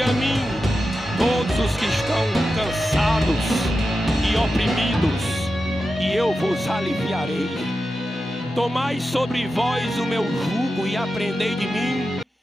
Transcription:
Already playing: B4
0.05 G#1 G#2, snare, crash
0.34 G#1 G#2, crash
0.48 G#1 G#2
0.63 G#1 G#2 G#3, kick, crash
0.77 muted distorted electric guitar stroke, muted picked electric bass stroke
0.93 crash
1.06 muted distorted electric guitar stroke, muted picked electric bass stroke
1.20 E2 E3 E4, snare, crash
1.35 muted picked electric bass stroke, muted distorted electric guitar stroke
1.49 G#1 G#2 G#3 D#5, kick, crash
1.63 G#1 G#2
1.78 C#5, crash
1.92 G#1 G#2
2.06 crash
2.35 E2 E3 E4 B4, snare, crash
2.49 G#1 G#2
2.63 D#5, crash
2.91 D#2 D#3 D#4, kick, crash
3.20 G#1 G#2 G#3, kick, crash
3.34 A1 A2 A3
3.48 B1 B2 B3, snare, crash
3.64 G#1 G#2 G#3, kick
3.78 A1 A2 A3, crash
4.07 D2 D3 D4, kick, crash
4.35 G#1 G#2 G#3, kick, crash
4.64 A1 A2 A3, snare
4.93 D#2 D#3 D#4 B4, mid tom
5.07 C#2 C#3 C#4, floor tom
5.21 F#2 C#3 F#3 A#3 C#4 C#5
5.25 F#4
5.51 F#3 A#3 C#4 F#4
5.65 F#3 A#3 C#4 F#4
5.79 F#2 C#3 F#3 A#3 C#4 F#4 D#5
5.94 F#3 A#3 C#4 F#4
6.09 F#3 A#3 C#4 F#4
6.23 F#3 A#3 C#4 F#4
6.40 C#5
6.52 F#3 A#3 C#4 F#4
6.67 F#3 A#3 C#4 F#4
6.81 F#3 A#3 C#4 F#4
6.95 F#2 C#3 F#3 A#3 C#4 F#4 A#4
7.24 F#2 C#3 F#3 A#3 C#4 F#4
7.53 B2 F#3 B3 D#4 G#4
7.57 B4
7.83 F#3 B3 D#4 G#4
7.97 B3 D#4 G#4
8.11 F#3 B3 D#4 G#4
8.25 B3 D#4 G#4
8.40 E2 B2 E3 G#3 B3 G#4
8.55 E3 G#3 B3 G#4
8.84 E3 G#3 B3 G#4
8.98 E3 G#3 B3 G#4
9.13 E3 G#3 B3 G#4
9.28 E2 B2 E3 G#3 B3 G#4
9.56 E3 G#3 B3 G#4
9.84 F#2 C#3 F#3 A#3 C#4 A#4
9.88 F#4
10.15 F#3 A#3 C#4 F#4
10.29 F#3 A#3 C#4 F#4
10.42 F#2 C#3 F#3 C#4 F#4 B4
10.58 F#3 C#4 F#4
10.73 F#3 A#3 C#4 F#4
10.88 F#3 A#3 C#4 F#4
10.99 A#4
11.16 F#3 A#3 C#4 F#4
11.32 F#3 A#3 C#4 F#4
11.46 F#3 A#3 C#4 F#4
11.60 F#2 C#3 F#3 A#3 C#4 F#4 G#4
11.89 F#2 C#3 F#3 A#3 C#4 F#4
12.18 B2 F#3 B3 A#4

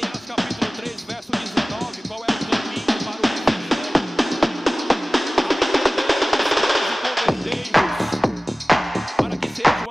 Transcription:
0.03 snare, closed hi-hat, tambourine
0.14 D#1, closed hi-hat, tambourine
0.27 tambourine
0.38 D#1, snare, open hi-hat
0.50 D#1, closed hi-hat, tambourine
0.62 D#1, snare, closed hi-hat, tambourine
0.74 tambourine
0.85 D#1, open hi-hat
0.98 closed hi-hat, tambourine
1.09 D#1, closed hi-hat, tambourine
1.22 tambourine
1.33 D#1, snare, open hi-hat
1.46 open hi-hat, tambourine
1.57 D#1, snare, closed hi-hat, tambourine
1.69 D#1, tambourine
1.81 D#1, open hi-hat
1.93 closed hi-hat, tambourine
2.05 D#1, closed hi-hat, tambourine
2.17 tambourine
2.28 D#1, snare, open hi-hat
2.41 D#1, closed hi-hat, tambourine
2.52 D#1, snare, closed hi-hat, tambourine
2.65 tambourine
2.76 D#1, open hi-hat
2.88 snare, closed hi-hat, tambourine
3.00 D#1, closed hi-hat, tambourine
3.13 tambourine
3.24 D#1, snare, open hi-hat
3.36 closed hi-hat, tambourine
3.47 D#1, kick, snare, closed hi-hat, tambourine
3.60 D#1, tambourine
3.71 D#1, snare, open hi-hat
3.84 closed hi-hat, tambourine
3.95 D#1, kick, snare, closed hi-hat, tambourine
4.08 tambourine
4.19 D#1, snare, open hi-hat
4.31 D#1, closed hi-hat, tambourine
4.43 D#1, kick, snare, closed hi-hat, tambourine
4.55 tambourine
4.66 D#1, snare, open hi-hat
4.79 closed hi-hat, tambourine
4.90 D#1, kick, snare, closed hi-hat, tambourine
5.03 tambourine
5.14 D#1, snare, open hi-hat
5.26 open hi-hat, tambourine
5.38 D#1, kick, snare, closed hi-hat, tambourine
5.50 D#1, snare, tambourine
5.62 D#1, snare, open hi-hat
5.74 snare, closed hi-hat, tambourine
5.85 D#1, kick, snare, closed hi-hat, tambourine
5.98 snare, tambourine
6.09 D#1, snare, open hi-hat
6.22 D#1, snare, tambourine
6.33 D#1, kick, snare, closed hi-hat, tambourine
6.39 snare
6.45 snare, tambourine
6.51 snare
6.57 D#1, snare, open hi-hat
6.63 snare
6.69 snare, closed hi-hat, tambourine
6.75 snare
7.04 snare
7.17 snare
7.28 D#1, kick, closed hi-hat, crash, tambourine
7.41 D#1, tambourine
7.52 D#1, finger snap, open hi-hat
7.65 closed hi-hat, tambourine
7.76 D#1, kick, clap, closed hi-hat, tambourine
7.89 tambourine
8.00 D#1, open hi-hat
8.12 D#1, closed hi-hat, tambourine
8.24 D#1, kick, closed hi-hat, tambourine
8.36 tambourine
8.47 D#1, open hi-hat
8.60 closed hi-hat, tambourine
8.71 D#1, kick, clap, closed hi-hat, tambourine
8.84 tambourine
8.95 D#1, open hi-hat
9.07 open hi-hat, tambourine
9.19 D#1, kick, tambourine
9.31 D#1, tambourine
9.43 D#1, finger snap, open hi-hat
9.55 closed hi-hat, tambourine
9.66 D#1, kick, clap, closed hi-hat, tambourine
9.79 tambourine

